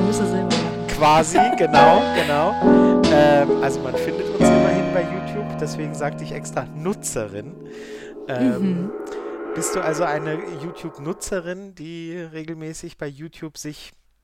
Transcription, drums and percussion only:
0.50 brush sweep soft
0.50 snare soft
0.50 hi-hat pedal medium
1.74 brush sweep soft
1.74 snare soft
3.03 brush sweep soft
3.03 snare soft
3.03 hi-hat pedal medium
4.40 kick soft
4.40 ride soft
5.37 cymbal swell soft

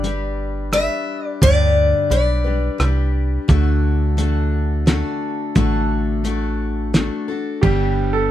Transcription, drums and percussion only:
0.04 closed hi-hat medium
0.73 cross-stick medium
0.73 closed hi-hat medium
1.42 kick medium
1.42 closed hi-hat medium
2.11 closed hi-hat medium
2.80 cross-stick medium
2.80 closed hi-hat medium
3.49 kick loud
3.49 closed hi-hat medium
4.18 closed hi-hat medium
4.87 snare medium
4.87 closed hi-hat medium
5.56 kick loud
5.56 closed hi-hat medium
6.25 closed hi-hat medium
6.94 snare medium
6.94 closed hi-hat medium
7.63 kick medium
7.63 ride medium

